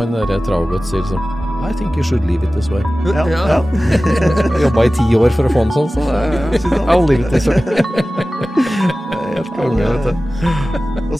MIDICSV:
0, 0, Header, 1, 5, 480
1, 0, Start_track
1, 0, Tempo, 476190
1, 224, Time_signature, 4, 2, 24, 8
1, 11263, End_track
2, 0, Start_track
2, 0, Title_t, "Synth bell"
2, 0, Program_c, 0, 98
2, 223, Note_on_c, 0, 85, 104
2, 675, Note_off_c, 0, 85, 0
2, 703, Note_on_c, 0, 86, 70
2, 932, Note_off_c, 0, 86, 0
2, 943, Note_on_c, 0, 85, 69
2, 1172, Note_off_c, 0, 85, 0
2, 1177, Note_on_c, 0, 83, 89
2, 2100, Note_off_c, 0, 83, 0
2, 2869, Note_on_c, 0, 83, 73
2, 3094, Note_off_c, 0, 83, 0
2, 4069, Note_on_c, 0, 85, 102
2, 4518, Note_off_c, 0, 85, 0
2, 4542, Note_on_c, 0, 86, 79
2, 4771, Note_off_c, 0, 86, 0
2, 4782, Note_on_c, 0, 85, 73
2, 5011, Note_off_c, 0, 85, 0
2, 5025, Note_on_c, 0, 80, 86
2, 5704, Note_off_c, 0, 80, 0
2, 5745, Note_on_c, 0, 81, 75
2, 5973, Note_off_c, 0, 81, 0
2, 6702, Note_on_c, 0, 83, 74
2, 6931, Note_off_c, 0, 83, 0
2, 7905, Note_on_c, 0, 85, 99
2, 8356, Note_off_c, 0, 85, 0
2, 8388, Note_on_c, 0, 86, 75
2, 8614, Note_off_c, 0, 86, 0
2, 8621, Note_on_c, 0, 85, 70
2, 8850, Note_off_c, 0, 85, 0
2, 8874, Note_on_c, 0, 83, 83
2, 9789, Note_off_c, 0, 83, 0
2, 10544, Note_on_c, 0, 83, 75
2, 10772, Note_off_c, 0, 83, 0
2, 11263, End_track
3, 0, Start_track
3, 0, Title_t, "Synth texture"
3, 0, Program_c, 1, 99
3, 0, Note_on_c, 1, 62, 75
3, 0, Note_on_c, 1, 68, 69
3, 0, Note_on_c, 1, 76, 83
3, 2105, Note_off_c, 1, 68, 0
3, 2105, Note_off_c, 1, 76, 0
3, 2142, Note_on_c, 1, 78, 85
3, 2144, Note_on_c, 1, 73, 68
3, 4045, Note_off_c, 1, 73, 0
3, 4065, Note_on_c, 1, 74, 70
3, 5944, Note_off_c, 1, 62, 0
3, 5965, Note_off_c, 1, 74, 0
3, 5983, Note_on_c, 1, 61, 72
3, 5985, Note_on_c, 1, 69, 69
3, 7863, Note_off_c, 1, 78, 0
3, 7904, Note_on_c, 1, 80, 83
3, 9785, Note_off_c, 1, 61, 0
3, 9786, Note_off_c, 1, 69, 0
3, 9805, Note_off_c, 1, 80, 0
3, 11263, End_track
4, 0, Start_track
4, 0, Title_t, "Ambient pad"
4, 0, Program_c, 2, 92
4, 0, Note_on_c, 2, 50, 81
4, 0, Note_on_c, 2, 52, 74
4, 0, Note_on_c, 2, 56, 73
4, 0, Note_on_c, 2, 59, 78
4, 0, Note_on_c, 2, 64, 89
4, 2103, Note_off_c, 2, 52, 0
4, 2103, Note_off_c, 2, 56, 0
4, 2104, Note_off_c, 2, 64, 0
4, 2141, Note_on_c, 2, 57, 74
4, 2143, Note_on_c, 2, 66, 86
4, 2144, Note_on_c, 2, 54, 76
4, 5944, Note_off_c, 2, 50, 0
4, 5944, Note_off_c, 2, 57, 0
4, 5984, Note_on_c, 2, 57, 79
4, 5986, Note_on_c, 2, 52, 85
4, 7863, Note_off_c, 2, 66, 0
4, 7906, Note_on_c, 2, 80, 93
4, 9784, Note_off_c, 2, 54, 0
4, 9786, Note_off_c, 2, 52, 0
4, 9786, Note_off_c, 2, 57, 0
4, 9786, Note_off_c, 2, 59, 0
4, 9806, Note_off_c, 2, 80, 0
4, 9824, Note_on_c, 2, 52, 77
4, 9826, Note_on_c, 2, 56, 81
4, 9827, Note_on_c, 2, 50, 83
4, 9827, Note_on_c, 2, 59, 77
4, 9827, Note_on_c, 2, 64, 98
4, 11263, Note_off_c, 2, 50, 0
4, 11263, Note_off_c, 2, 52, 0
4, 11263, Note_off_c, 2, 56, 0
4, 11263, Note_off_c, 2, 59, 0
4, 11263, Note_off_c, 2, 64, 0
4, 11263, End_track
5, 0, Start_track
5, 0, Title_t, "808-style bass"
5, 0, Program_c, 3, 38
5, 222, Note_on_c, 3, 28, 103
5, 914, Note_off_c, 3, 28, 0
5, 943, Note_on_c, 3, 28, 94
5, 1405, Note_off_c, 3, 28, 0
5, 1423, Note_on_c, 3, 28, 98
5, 1904, Note_on_c, 3, 40, 91
5, 1919, Note_off_c, 3, 28, 0
5, 2132, Note_off_c, 3, 40, 0
5, 2144, Note_on_c, 3, 38, 109
5, 2836, Note_off_c, 3, 38, 0
5, 2865, Note_on_c, 3, 38, 100
5, 3556, Note_off_c, 3, 38, 0
5, 3587, Note_on_c, 3, 38, 111
5, 4046, Note_off_c, 3, 38, 0
5, 4065, Note_on_c, 3, 38, 106
5, 4756, Note_off_c, 3, 38, 0
5, 4785, Note_on_c, 3, 38, 99
5, 5145, Note_on_c, 3, 45, 101
5, 5160, Note_off_c, 3, 38, 0
5, 5259, Note_off_c, 3, 45, 0
5, 5265, Note_on_c, 3, 38, 99
5, 5725, Note_off_c, 3, 38, 0
5, 5985, Note_on_c, 3, 33, 106
5, 6676, Note_off_c, 3, 33, 0
5, 6704, Note_on_c, 3, 33, 103
5, 7395, Note_off_c, 3, 33, 0
5, 7424, Note_on_c, 3, 33, 110
5, 7655, Note_off_c, 3, 33, 0
5, 9825, Note_on_c, 3, 28, 118
5, 10516, Note_off_c, 3, 28, 0
5, 10547, Note_on_c, 3, 28, 102
5, 11237, Note_off_c, 3, 28, 0
5, 11263, End_track
0, 0, End_of_file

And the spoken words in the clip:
han der Traugot sier som I think you should leave it this way. Ja, Ja. ja. Jobba i ti år for å få den sånn, så det er I'll leave it this way. Det er helt konge, vet du. Og